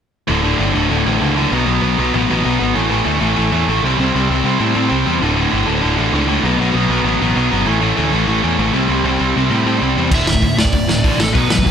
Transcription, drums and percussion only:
10.11 kick, crash
10.27 snare
10.35 kick
10.42 kick, open hi-hat
10.59 snare
10.65 kick
10.72 kick, open hi-hat
10.89 snare
11.04 kick, open hi-hat
11.20 snare
11.35 kick, open hi-hat
11.50 snare
11.58 kick
11.66 kick, open hi-hat

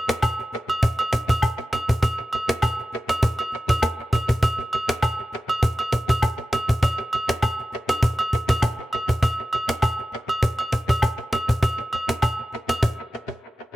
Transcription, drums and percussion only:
0.09 cajon slap
0.22 cajon bass, high agogo, low woodblock
0.39 cajon slap
0.53 cajon slap
0.69 cajon slap, high agogo
0.83 cajon bass
0.99 cajon slap, high agogo
1.13 cajon bass, cajon slap
1.29 cajon bass, high agogo
1.42 cajon bass, low woodblock
1.60 cajon slap
1.73 cajon slap, high agogo
1.89 cajon bass
2.03 cajon bass, high agogo
2.20 cajon slap
2.33 cajon slap, high agogo
2.49 cajon slap
2.62 cajon bass, high agogo, low woodblock
2.79 cajon slap
2.93 cajon slap
3.09 cajon slap, high agogo
3.23 cajon bass
3.39 cajon slap, high agogo
3.52 cajon slap
3.69 cajon bass, cajon slap, high agogo
3.82 cajon bass, cajon slap, low woodblock
4.00 cajon slap
4.13 cajon bass, high agogo
4.29 cajon bass
4.43 cajon bass, high agogo
4.60 cajon slap
4.73 high agogo
4.89 cajon slap
5.02 cajon bass, high agogo, low woodblock
5.19 cajon slap
5.32 cajon slap
5.49 cajon slap, high agogo
5.63 cajon bass
5.79 cajon slap, high agogo
5.92 cajon bass, cajon slap
6.09 cajon bass, high agogo
6.22 cajon bass, low woodblock
6.40 cajon slap
6.53 cajon slap, high agogo
6.69 cajon bass
6.83 cajon bass, high agogo
7.00 cajon slap
7.13 high agogo
7.29 cajon slap
7.42 cajon bass, high agogo, low woodblock
7.59 cajon slap
7.72 cajon slap
7.89 cajon slap, high agogo
8.03 cajon bass
8.19 cajon slap, high agogo
8.33 cajon bass
8.49 cajon bass, cajon slap, high agogo
8.62 cajon bass, cajon slap, low woodblock
8.79 cajon slap
8.93 high agogo
9.09 cajon bass
9.23 cajon bass, high agogo
9.40 cajon slap
9.53 high agogo
9.69 cajon slap
9.82 cajon bass, high agogo, low woodblock
9.99 cajon slap
10.12 cajon slap
10.29 cajon slap, high agogo
10.43 cajon bass
10.59 cajon slap, high agogo
10.72 cajon bass, cajon slap
10.89 cajon bass, high agogo
11.02 cajon bass, low woodblock
11.19 cajon slap
11.33 cajon slap, high agogo
11.49 cajon bass
11.63 cajon bass, high agogo
11.80 cajon slap
11.93 cajon slap, high agogo
12.09 cajon slap
12.22 cajon bass, high agogo, low woodblock
12.39 cajon slap
12.52 cajon slap
12.69 cajon slap, high agogo
12.83 cajon bass, cajon slap

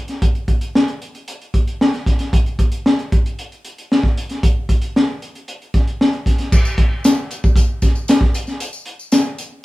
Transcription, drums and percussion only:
0.08 snare, closed hi-hat
0.22 kick, closed hi-hat
0.35 closed hi-hat
0.48 kick, closed hi-hat
0.61 closed hi-hat
0.75 snare
0.88 closed hi-hat
1.02 closed hi-hat
1.15 closed hi-hat
1.28 closed hi-hat
1.42 closed hi-hat
1.54 kick, closed hi-hat
1.68 closed hi-hat
1.81 snare
1.93 snare, closed hi-hat
2.06 kick, snare, closed hi-hat
2.19 snare, closed hi-hat
2.33 kick, closed hi-hat
2.46 closed hi-hat
2.59 kick, closed hi-hat
2.72 closed hi-hat
2.86 snare
2.99 closed hi-hat
3.12 kick, closed hi-hat
3.26 closed hi-hat
3.39 closed hi-hat
3.52 closed hi-hat
3.65 closed hi-hat
3.78 closed hi-hat
3.92 snare
4.03 kick, snare
4.17 closed hi-hat
4.29 snare, closed hi-hat
4.43 kick, closed hi-hat
4.69 kick, closed hi-hat
4.82 closed hi-hat
4.96 snare
5.22 closed hi-hat
5.35 closed hi-hat
5.48 closed hi-hat
5.62 closed hi-hat
5.74 kick, snare, closed hi-hat
5.87 closed hi-hat
6.01 snare
6.13 closed hi-hat
6.26 kick, snare, closed hi-hat
6.38 snare, closed hi-hat
6.52 kick, crash, tambourine
6.65 tambourine
6.78 kick, closed hi-hat
7.04 snare, closed hi-hat, tambourine
7.31 closed hi-hat, tambourine
7.44 kick, tambourine
7.56 kick, closed hi-hat, tambourine
7.82 kick, snare, closed hi-hat, tambourine
7.95 tambourine
8.08 snare, closed hi-hat, tambourine
8.21 kick, snare
8.34 closed hi-hat, tambourine
8.47 snare, tambourine
8.60 closed hi-hat, tambourine
8.73 tambourine
8.86 closed hi-hat
8.99 tambourine
9.12 snare, closed hi-hat, tambourine
9.38 closed hi-hat, tambourine

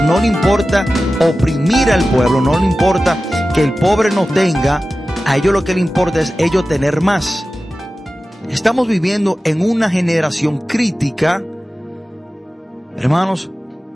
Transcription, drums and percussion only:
0.07 closed hi-hat, shaker
0.16 open hi-hat, tambourine, shaker
0.34 closed hi-hat, shaker
0.43 kick, closed hi-hat, tambourine, shaker
0.60 closed hi-hat, shaker
0.69 kick, closed hi-hat, shaker
0.87 kick, closed hi-hat, shaker
0.96 snare, clap, closed hi-hat, tambourine, shaker
1.13 closed hi-hat, shaker
1.22 open hi-hat, tambourine
1.39 kick, closed hi-hat, shaker
1.48 closed hi-hat, tambourine, shaker
1.66 closed hi-hat, shaker
1.74 closed hi-hat, tambourine, shaker
1.92 kick, closed hi-hat, shaker
2.01 snare, clap, closed hi-hat, tambourine, shaker
2.18 kick, closed hi-hat, shaker
2.27 open hi-hat, tambourine, shaker
2.45 closed hi-hat, shaker
2.54 kick, closed hi-hat, tambourine, shaker
2.71 closed hi-hat, shaker
2.80 kick, closed hi-hat
2.98 kick, closed hi-hat, shaker
3.06 snare, clap, closed hi-hat, tambourine, shaker
3.24 closed hi-hat, shaker
3.32 snare, closed hi-hat, tambourine, shaker
3.50 kick, closed hi-hat, shaker
3.59 closed hi-hat, tambourine, shaker
3.77 closed hi-hat, shaker
3.85 kick, closed hi-hat, tambourine, shaker
4.03 closed hi-hat, shaker
4.11 snare, clap, closed hi-hat, tambourine, shaker
4.29 closed hi-hat, shaker
4.38 open hi-hat, tambourine
4.56 closed hi-hat, shaker
4.64 kick, closed hi-hat, tambourine, shaker
4.82 closed hi-hat, shaker
4.91 kick, closed hi-hat
5.08 kick, closed hi-hat, shaker
5.17 snare, clap, closed hi-hat, tambourine, shaker
5.34 closed hi-hat, shaker
5.43 closed hi-hat, tambourine, shaker
5.60 kick, closed hi-hat, shaker
5.69 closed hi-hat, tambourine, shaker
5.87 closed hi-hat, shaker
5.95 closed hi-hat, tambourine, shaker
6.13 kick, closed hi-hat, shaker
6.22 snare, clap, closed hi-hat, tambourine, shaker
6.39 closed hi-hat, shaker
6.48 open hi-hat, tambourine
6.66 closed hi-hat, shaker
6.75 kick, closed hi-hat, tambourine, shaker
6.92 closed hi-hat, shaker
7.01 kick, closed hi-hat
7.18 kick, closed hi-hat, shaker
7.27 snare, clap, closed hi-hat, tambourine, shaker
7.44 closed hi-hat, shaker
7.53 snare, closed hi-hat, tambourine, shaker
7.71 kick, closed hi-hat, shaker
7.80 closed hi-hat, tambourine, shaker
7.98 closed hi-hat, shaker
8.06 kick, closed hi-hat, tambourine, shaker
8.23 closed hi-hat, shaker
8.32 snare, clap, closed hi-hat, tambourine, shaker
8.50 closed hi-hat, shaker
8.59 open hi-hat, tambourine
8.76 closed hi-hat, shaker
8.85 kick, closed hi-hat, shaker
9.02 closed hi-hat, shaker
9.12 kick, closed hi-hat
9.29 kick, closed hi-hat, shaker
9.37 snare, clap, closed hi-hat, shaker
9.55 closed hi-hat, shaker
9.64 open hi-hat, shaker
9.82 kick, closed hi-hat, shaker
9.90 closed hi-hat, shaker
10.08 closed hi-hat, shaker
10.17 closed hi-hat, shaker
10.34 closed hi-hat, shaker
10.43 snare, clap, closed hi-hat, shaker
10.61 closed hi-hat, shaker
10.69 open hi-hat
10.87 closed hi-hat, shaker

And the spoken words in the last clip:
No le importa oprimir al pueblo, no le importa que el pobre no tenga. A ellos lo que le importa es ellos tener más. Estamos viviendo en una generación crítica, hermanos,